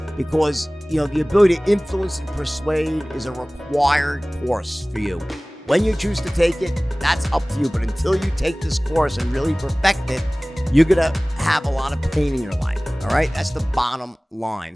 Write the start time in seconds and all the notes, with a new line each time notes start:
Already playing: D#2 C#4 D#5 D#6
0.08 F#4, cross-stick, closed hi-hat
0.32 D#3 D#4 F#4 A#4 C#5, closed hi-hat
0.42 closed hi-hat
0.57 closed hi-hat
0.81 closed hi-hat
0.91 B1, closed hi-hat
1.05 cross-stick, closed hi-hat
1.15 cross-stick
1.30 B2 D#4 A#4 B4 C#5, closed hi-hat
1.36 A#5, closed hi-hat
1.54 B2 D#4 A#4 B4 F#5, closed hi-hat
1.64 C#3 D#4 A#4 B4 D#5
1.79 closed hi-hat
1.88 C#2 C#3 B3 D#4 E4 B4 C#5, closed hi-hat
2.03 cross-stick
2.27 C#3 D#4 E4 B4 D#5, closed hi-hat
2.37 closed hi-hat
2.76 E4, closed hi-hat
2.86 C#3 D#4 E4 B4 C#5, closed hi-hat
3.00 cross-stick, closed hi-hat
3.10 C#3 D#4 E4 B4 C#5, cross-stick
3.25 C#3 D#4 E4 B4 C#5, closed hi-hat
3.35 closed hi-hat
3.49 closed hi-hat
3.59 D#3 D#4 E4 B4 C#5
3.74 closed hi-hat
3.84 D#2 D#3 C#4 D#4 F#4 A#4 C#5, closed hi-hat
3.98 cross-stick, closed hi-hat
4.22 D#3 D#4 F#4 A#4 C#5, closed hi-hat
4.28 F#4
4.32 closed hi-hat
4.47 closed hi-hat
4.71 closed hi-hat
4.81 B1, closed hi-hat
4.96 cross-stick, closed hi-hat
5.06 cross-stick
5.20 B2 D#4 A#4 B4 C#5, closed hi-hat
5.30 snare
5.69 snare
5.79 C#2 C#3 B3 D#4 E4 B4 C#5 A#5, kick, closed hi-hat, crash, shaker
5.93 cross-stick, closed hi-hat, shaker
6.03 B1, open hi-hat
6.17 C#3 E3 D#4 E4 B4 C#5 D#5, closed hi-hat, shaker
6.28 C#2 C#5, kick, clap, closed hi-hat, shaker
6.42 closed hi-hat, shaker
6.52 B4, open hi-hat
6.66 C#2 B4, closed hi-hat, shaker
6.76 A#2 C#3 D#4 E4 B4 C#5, kick, closed hi-hat, shaker
6.91 cross-stick, closed hi-hat, shaker
7.01 C#2 C#3 D#4 E4 B4 C#5, cross-stick, open hi-hat
7.15 C#2 C#3 D#4 E4 B4 C#5, closed hi-hat, shaker
7.25 kick, clap, closed hi-hat, shaker
7.39 closed hi-hat, shaker
7.49 G#2 D#3 D#4 E4 B4 C#5, open hi-hat
7.64 closed hi-hat, shaker
7.74 D#3 C#4 D#4 F#4 A#4 C#5, kick, closed hi-hat, shaker
7.88 cross-stick, closed hi-hat, shaker
7.98 D#2, open hi-hat
8.13 D#3 D#4 F#4 G#4 A#4 C#5, closed hi-hat, shaker
8.19 F#4
8.23 D#2, kick, clap, closed hi-hat, shaker
8.37 closed hi-hat, shaker
8.47 G#4, open hi-hat
8.61 D#2 G#4, kick, closed hi-hat, shaker
8.71 kick, closed hi-hat, shaker
8.86 cross-stick, closed hi-hat, shaker
8.96 B1, cross-stick, open hi-hat
9.10 F#1, open hi-hat, shaker
9.16 A#5
9.20 B2 D#4 A#4 B4 C#5, kick, clap, closed hi-hat, shaker
9.35 B2 D#4 A#4 B4 D#5, clap, closed hi-hat, shaker
9.45 F#2 C#3 D#4 A#4 B4 D#5, open hi-hat
9.59 B1, closed hi-hat, shaker
9.69 C#2 C#3 B3 D#4 E4 B4 C#5, kick, closed hi-hat, shaker
9.83 cross-stick, closed hi-hat, shaker
9.93 B1 E3, open hi-hat
10.08 C#3 D#4 E4 B4 C#5 D#5, closed hi-hat, shaker
10.18 C#2 C#5, kick, clap, closed hi-hat, shaker
10.32 closed hi-hat, shaker
10.42 B4, open hi-hat
10.56 C#2 B4, closed hi-hat, shaker
10.66 A#2 C#3 D#4 E4 B4 C#5, kick, closed hi-hat, shaker
10.81 cross-stick, closed hi-hat, shaker
10.91 C#2 C#3 D#4 E4 B4 C#5, cross-stick, open hi-hat
11.05 C#2 C#3 D#4 E4 B4 C#5, closed hi-hat, shaker
11.15 kick, clap, closed hi-hat, shaker
11.30 closed hi-hat, shaker
11.40 G#2 D#3 D#4 E4 B4 C#5, open hi-hat
11.54 B4, closed hi-hat, shaker
11.64 D#3 C#4 D#4 F#4 A#4 C#5, kick, closed hi-hat, shaker
11.79 cross-stick, closed hi-hat, shaker
11.88 D#2, open hi-hat
12.03 D#3 D#4 F#4 A#4 C#5, closed hi-hat, shaker
12.09 D#2 F#4
12.13 kick, clap, closed hi-hat, shaker
12.27 closed hi-hat, shaker
12.37 open hi-hat
12.52 D#2 D#5, kick, closed hi-hat, shaker
12.62 kick, closed hi-hat, shaker
12.76 cross-stick, closed hi-hat, shaker
12.86 B1 B2 D#4 A#4 B4 C#5, cross-stick, open hi-hat
13.00 F#1, open hi-hat, shaker
13.06 A#5
13.10 B2, kick, clap, closed hi-hat, shaker
13.25 clap, closed hi-hat, shaker
13.35 F#2 D#5, open hi-hat
13.49 B1, closed hi-hat, shaker
13.59 C#2 C#3 B3 D#4 E4 B4 C#5 A#5, kick, closed hi-hat, shaker
13.70 E3
13.74 cross-stick, closed hi-hat, shaker